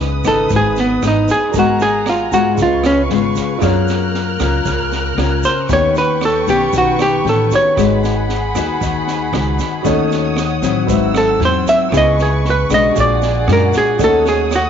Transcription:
Already playing: C#2 C#3 G#4 B4 D#5 D#6
0.24 G#1 E3 B3 D#4 A4, kick, cross-stick, snare, shaker
0.50 G#1 G#2, kick, snare, shaker
0.56 G#4
0.76 B3, snare, shaker
1.02 G#1 E3 B3 D#4, cross-stick, snare, shaker
1.07 D#4
1.28 G#4, kick, snare, shaker
1.50 G#1 F#4 A#4 F#5 G#5 A#5, shaker
1.54 G#3 B3 F#4 A#4 D#5, kick, snare
1.59 F#4
1.80 G#4, snare, shaker
2.06 F4, cross-stick, snare
2.32 G#2 G#3 B3 F4 F#4, kick, snare, shaker
2.55 C#2 F4 G#4 B4 F5 C#6, kick, snare, shaker
2.59 C#3 F4 D#5
2.83 C#4, cross-stick, snare, shaker
3.09 G#1 G#3 B3 F4, snare
3.36 kick, snare, shaker
3.58 F#2 F#3 A#3 C#4 F4 G#4 A#4 F6 F#6, kick, cross-stick, snare, shaker
3.63 A#4 C#5
3.88 snare, shaker
4.14 snare
4.39 C#2 A#3 C#4 F4, kick, cross-stick, snare, shaker
4.65 C#2 C#3, kick, snare, shaker
4.92 snare, shaker
5.17 C#2 A#3 C#4 F4, cross-stick, snare
5.43 C5, kick, snare, shaker
5.69 D#2 D#3 B3 C#4 G4 B4 G5 C#6, kick, snare, shaker
5.73 C#5
5.95 B4, snare, shaker
6.21 cross-stick, snare
6.25 A4
6.47 B1 B3 C#4 G4, kick, snare, shaker
6.73 B1 D#3, kick, snare, shaker
6.78 F#4
6.99 G4, cross-stick, snare, shaker
7.25 A1 B3 C#4 G4, snare
7.29 A4
7.51 F#4 G4 B4 C#5, kick, snare, shaker
7.55 C#5
7.75 G#1 G#3 D#4 F#4 G#4 B4 F#5 B5, kick, cross-stick, snare, shaker
7.79 B4 D#5
8.04 snare, shaker
8.29 snare
8.55 D#2 D#4 F#4 B4, kick, cross-stick, snare, shaker
8.81 D#2 D#3, kick, snare, shaker
9.07 snare, shaker
9.32 C#2 D#4 F#4 B4, cross-stick, snare
9.59 kick, snare, shaker
9.82 D#2 D#3 A3 C#4 F#4 A4 C#5 F#5 D#6, kick, snare, shaker
9.88 D#5
10.11 snare, shaker
10.36 cross-stick, snare, shaker
10.62 A1 F#3 C4 E4, kick, snare, shaker
10.85 G#1 G#2 C4 F#4 B4 E6, kick, snare
10.89 C5 E5, shaker
11.14 A4, cross-stick, snare, shaker
11.40 E2 F#3 C4 E4, snare
11.45 C5
11.66 E5, kick, snare, shaker
11.90 C#2 C#3 B3 E4 G#4 B4 C#6, kick, cross-stick, snare, shaker
11.96 D#5
12.19 G#4, snare, shaker
12.45 snare
12.50 B4
12.70 B1 G#3 D4 F#4, kick, cross-stick, snare, shaker
12.74 D#5
12.92 A#1 F#4 G#4 D5 F#5, kick, snare, shaker
12.97 A#2 D5 C#6
13.22 snare, shaker
13.48 F#2 G#3 D4 F#4, cross-stick, snare
13.53 A#4
13.73 kick, snare, shaker
13.78 G#4
13.96 D#2 D#3 A3 F#4 A4 C#5 D#6, kick, snare, shaker
14.00 C#4 F#4 D#5
14.04 A4
14.25 G#4, snare, shaker
14.51 cross-stick, snare, shaker
14.56 F#4

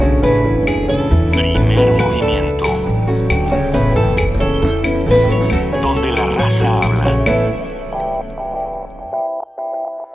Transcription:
Already playing: B1
0.00 C#3 A3 C#4 F#4 C#5
0.22 A1 C#3 E3 B3 C#4 E4 B4 C#5
0.44 E3 E4 A4
0.56 F#1
0.67 G#4, claves
0.88 C#3 C#4 A4 C#5
1.10 E2 E3 E4 A4, muted nylon-string guitar stroke
1.32 B3 C#4 E4, claves
1.54 A1 E3 B3 C#4 E4 A4 B4
1.76 F#3 B3 C#4 E4 F#4 A4 B4
1.98 D2 A3 F#4 B4, claves
2.20 D4 A4 D5
2.31 C#2
2.64 F#3 F#4 A4, claves
2.85 A1, muted nylon-string guitar stroke
3.07 F#3 A3 C#4 F#4 A4
3.29 D2 D3 A3 C#4 F#4, claves
3.51 C#3 A3 C#4 F#4 C#5
3.73 A1 C#3 E3 B3 C#4 E4 B4 C#5
3.96 E3 E4 A4
4.07 F#1
4.17 G#4, claves
4.40 C#3 C#4 A4 C#5
4.62 E2 E3 E4 A4, muted nylon-string guitar stroke
4.83 B3 C#4 E4, claves
5.05 A1 E3 B3 C#4 E4 A4
5.11 B4
5.27 F#3 B3 C#4 E4 F#4 A4
5.32 C#5
5.50 D2 A3 C#4 F#4 A4, claves
5.73 C#4 G#4 C#5
5.83 C#2
5.96 A4
6.16 F#3 F#4 A4, claves
6.38 A1 C#5, muted nylon-string guitar stroke
6.60 F#3 A3 C#4 F#4 A4
6.82 A#1 D3 A3 C#4 F#4, claves
7.04 C#3 A3 C#4 F#4 C#5
7.26 A1 A2 E3 A3 B3 C#4 E4 A4 B4 C#5 E5, claves

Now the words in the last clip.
Primer movimiento donde la raza habla.